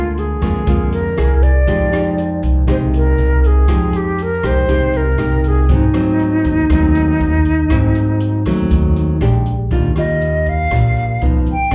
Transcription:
0.00 0.38 D2 medium
0.00 0.64 D3 medium
0.00 0.37 G#3 medium
0.00 0.37 A#3 medium
0.00 0.20 F4 medium
0.00 0.38 F4 medium
0.17 0.92 G#4 medium
0.17 closed hi-hat soft
0.42 0.65 F2 loud
0.42 0.63 G#3 medium
0.42 0.63 A#3 medium
0.42 0.63 F4 medium
0.42 kick soft
0.42 cross-stick medium
0.42 closed hi-hat soft
0.67 1.13 F2 loud
0.67 1.15 D3 medium
0.67 0.99 G#3 medium
0.67 0.99 A#3 medium
0.67 1.00 F4 medium
0.67 kick medium
0.67 closed hi-hat medium
0.92 1.44 A#4 medium
0.92 closed hi-hat soft
1.17 1.64 C2 medium
1.17 1.51 A#3 medium
1.17 1.51 E4 medium
1.17 1.51 G#4 medium
1.17 cross-stick medium
1.17 closed hi-hat soft
1.42 2.43 D5 medium
1.42 kick soft
1.42 closed hi-hat soft
1.67 2.39 F2 medium
1.67 2.65 F3 medium
1.67 1.88 G#3 medium
1.67 1.89 D#4 medium
1.67 1.89 G4 medium
1.67 kick medium
1.67 closed hi-hat soft
1.92 2.64 G#3 medium
1.92 2.64 D#4 medium
1.92 2.64 G4 medium
1.92 cross-stick medium
1.92 closed hi-hat soft
2.18 closed hi-hat soft
2.43 2.66 C2 medium
2.43 kick soft
2.43 closed hi-hat soft
2.67 3.15 C2 loud
2.67 3.66 C3 medium
2.67 3.64 G#3 medium
2.67 3.64 D#4 medium
2.67 3.65 G4 soft
2.67 kick medium
2.67 cross-stick medium
2.67 closed hi-hat medium
2.71 2.77 C5 medium
2.94 3.48 A#4 medium
2.94 closed hi-hat soft
3.18 3.65 C2 medium
3.18 closed hi-hat soft
3.43 3.98 G#4 medium
3.43 kick soft
3.43 closed hi-hat soft
3.68 4.39 F2 medium
3.68 4.66 F3 medium
3.68 4.18 G#3 medium
3.68 4.19 D#4 medium
3.68 4.18 G4 medium
3.68 kick medium
3.68 cross-stick medium
3.68 closed hi-hat medium
3.93 4.24 G4 medium
3.93 closed hi-hat soft
4.18 closed hi-hat soft
4.23 4.48 A#4 medium
4.43 4.67 C2 medium
4.43 4.65 G#3 medium
4.43 4.65 D#4 medium
4.43 4.65 G4 medium
4.43 4.98 C5 loud
4.43 kick soft
4.43 cross-stick medium
4.43 closed hi-hat soft
4.68 5.15 C2 medium
4.68 5.67 C3 soft
4.68 5.01 G#3 medium
4.68 5.01 D#4 medium
4.68 5.02 G4 medium
4.68 kick medium
4.68 closed hi-hat medium
4.93 5.50 A#4 medium
4.93 closed hi-hat soft
5.18 5.66 C2 loud
5.18 5.67 G#3 medium
5.18 5.67 D#4 medium
5.18 5.67 G4 medium
5.18 cross-stick soft
5.18 closed hi-hat soft
5.44 kick soft
5.44 closed hi-hat soft
5.48 5.71 G#4 medium
5.69 6.41 G#2 medium
5.69 6.67 G#2 medium
5.69 5.84 F#3 medium
5.69 5.84 A3 medium
5.69 5.85 C4 medium
5.69 kick medium
5.69 closed hi-hat medium
5.73 9.19 D#4 medium
5.94 6.66 F#3 medium
5.94 6.66 A3 medium
5.94 6.66 C4 medium
5.94 cross-stick medium
5.94 closed hi-hat soft
6.19 closed hi-hat soft
6.45 6.68 D#2 loud
6.45 kick soft
6.45 closed hi-hat soft
6.70 7.17 D#2 loud
6.70 7.68 D#3 medium
6.70 7.37 F#3 medium
6.70 7.38 A3 medium
6.70 7.38 C4 medium
6.70 kick medium
6.70 cross-stick medium
6.70 closed hi-hat medium
6.95 closed hi-hat soft
7.20 7.67 D#2 medium
7.20 closed hi-hat soft
7.45 kick soft
7.45 closed hi-hat soft
7.70 8.42 G#2 medium
7.70 8.69 G#2 medium
7.70 8.42 F#3 medium
7.70 8.42 A3 medium
7.70 8.42 C4 medium
7.70 kick medium
7.70 cross-stick medium
7.70 closed hi-hat medium
7.95 closed hi-hat soft
8.20 closed hi-hat soft
8.45 8.69 D#2 medium
8.45 9.17 F#3 medium
8.45 9.18 A3 medium
8.45 9.18 C4 medium
8.45 kick soft
8.45 cross-stick medium
8.45 closed hi-hat soft
8.71 9.17 D#2 medium
8.71 9.19 D#3 soft
8.71 kick medium
8.71 closed hi-hat medium
8.96 closed hi-hat soft
9.21 9.68 A#1 loud
9.21 9.55 G#3 medium
9.21 9.55 D4 medium
9.21 9.55 G4 medium
9.21 cross-stick medium
9.21 closed hi-hat soft
9.46 kick soft
9.46 closed hi-hat soft
9.71 9.94 D#2 loud
9.71 10.69 D#3 medium
9.71 9.92 G3 medium
9.71 9.93 D4 medium
9.71 9.93 F4 medium
9.71 kick medium
9.71 closed hi-hat soft
9.96 10.67 D#2 medium
9.96 10.68 G3 medium
9.96 10.68 F4 medium
9.96 10.50 D#5 medium
9.96 cross-stick soft
9.96 closed hi-hat soft
10.21 closed hi-hat soft
10.46 11.23 F5 loud
10.46 kick soft
10.46 closed hi-hat soft
10.71 11.18 A#1 medium
10.71 11.19 A#2 medium
10.71 11.05 G3 soft
10.71 11.06 D4 soft
10.71 11.06 F4 medium
10.71 kick medium
10.71 cross-stick medium
10.71 closed hi-hat soft
10.96 closed hi-hat soft
11.21 11.45 C#2 medium
11.21 11.54 F3 soft
11.21 11.54 B3 medium
11.21 11.55 D#4 medium
11.21 closed hi-hat soft
11.46 11.70 C#2 medium
11.46 kick soft
11.46 closed hi-hat soft
11.52 11.73 G5 medium
11.71 11.74 C3 soft
11.71 cross-stick medium
11.71 closed hi-hat soft

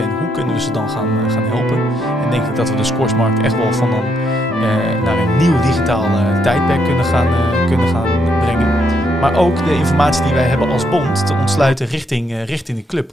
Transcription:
0.00 0.43 B2 soft
0.00 0.43 B2 medium
0.00 0.93 C4 soft
0.00 0.46 E4 medium
0.00 0.94 E4 soft
0.47 0.95 D3 medium
0.47 0.95 D3 soft
0.47 0.71 E4 medium
0.74 1.00 G4 medium
0.95 1.46 A2 medium
0.95 2.44 A3 soft
0.95 2.46 C4 soft
0.95 2.47 E4 soft
0.99 1.46 A2 soft
0.99 1.25 A4 medium
1.24 1.49 C5 medium
1.49 2.00 B2 medium
1.49 1.97 B2 soft
1.49 1.75 B4 medium
1.76 1.87 A4 medium
2.00 2.48 D3 soft
2.00 2.50 D3 medium
2.00 2.12 G4 medium
2.27 2.53 F4 medium
2.46 3.96 A3 soft
2.46 3.97 C4 soft
2.46 3.98 E4 soft
2.51 3.00 C3 medium
2.51 2.98 C3 soft
2.51 2.74 E4 medium
2.75 3.00 D4 medium
3.01 3.48 A2 soft
3.01 3.55 A2 medium
3.01 3.51 E4 medium
3.51 3.98 B2 medium
3.51 4.02 B2 medium
3.51 3.76 A4 medium
3.77 4.02 B4 medium
4.00 4.49 C3 soft
4.00 4.51 C3 medium
4.00 5.48 C4 soft
4.00 5.49 E4 soft
4.00 4.25 C5 medium
4.25 4.53 E5 medium
4.52 5.02 A2 medium
4.52 4.99 A2 soft
4.52 4.78 D5 medium
4.77 5.01 C5 medium
5.01 5.55 F2 medium
5.01 5.49 F2 medium
5.01 5.26 B4 medium
5.26 5.53 A4 medium
5.50 5.99 E2 medium
5.50 6.02 E2 medium
5.50 6.98 C4 soft
5.50 6.98 E4 soft
5.50 5.75 G4 medium
5.76 5.87 F4 medium
6.02 6.52 G2 medium
6.02 6.49 G2 medium
6.02 6.13 G4 medium
6.27 6.51 F4 medium
6.52 7.02 F2 medium
6.52 6.99 F2 medium
6.52 6.76 G4 loud
6.76 7.04 B4 medium
7.01 7.52 E2 medium
7.01 7.50 E2 medium
7.01 8.49 C4 medium
7.01 8.50 G4 medium
7.01 7.28 C5 medium
7.27 7.52 D5 medium
7.52 8.00 F2 medium
7.52 8.03 F2 medium
7.52 7.64 C5 loud
7.77 7.89 B4 medium
8.03 8.53 E2 medium
8.03 8.50 E2 medium
8.03 8.15 A4 loud
8.27 8.53 G4 medium
8.51 9.03 D2 medium
8.51 9.01 D2 medium
8.51 10.00 B3 medium
8.51 8.81 F4 medium
8.51 10.01 G4 medium
8.80 9.05 E4 medium
9.03 9.57 E2 medium
9.03 9.51 E2 medium
9.03 9.37 F4 medium
9.55 10.06 F2 medium
9.55 10.02 F2 medium
9.55 9.82 D4 medium
9.81 10.06 F4 medium
10.03 10.55 E2 medium
10.03 10.52 E2 medium
10.03 10.53 C4 medium
10.03 10.54 E4 soft
10.03 10.29 G4 medium
10.30 10.55 C5 medium
10.54 11.06 D2 medium
10.54 11.04 D2 medium
10.54 11.05 A3 soft
10.54 11.05 F4 soft
10.54 10.81 B4 medium
10.79 11.07 A4 medium
11.05 11.60 G2 medium
11.05 11.56 G2 medium
11.05 11.57 B3 soft
11.05 11.58 F4 soft
11.05 11.57 G4 medium
11.57 11.73 C3 medium
11.57 11.73 C4 soft
11.57 11.73 E4 medium
11.57 11.73 E4 soft

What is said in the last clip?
en hoe kunnen we ze dan gaan, uh, gaan helpen. En denk ik dat we de scoresmarkt echt wel van dan naar een nieuw digitaal tijdperk kunnen gaan, kunnen gaan brengen. Maar ook de informatie die wij hebben als bond te ontsluiten richting, richting de club